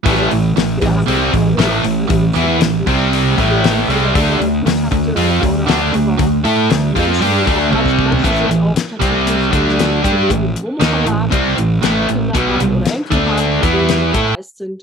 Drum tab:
HH |o-o-o-o-o-o-o-o-|o-o-o-o-o-o-o-o-|o-o-o-o-o-o-o-o-|o-o-o-o-o-o-----|
SD |----o-------o---|----o-------o---|----o-------o---|----o-----------|
FT |----------------|----------------|----------------|---------------o|
BD |o-----o---o-----|o-----o---o-----|o-----o---o-----|o-----o---o-ooo-|

HH |x-x-x-x-x-x-x-x-|x-x-x-x-x-x-x-x-|x-x-x-x-x-x-x-x-|
SD |----o------oo---|----o-------o---|----o-------o---|
FT |----------------|----------------|----------------|
BD |o-----o---o---o-|o-------o-------|o-----o---o---o-|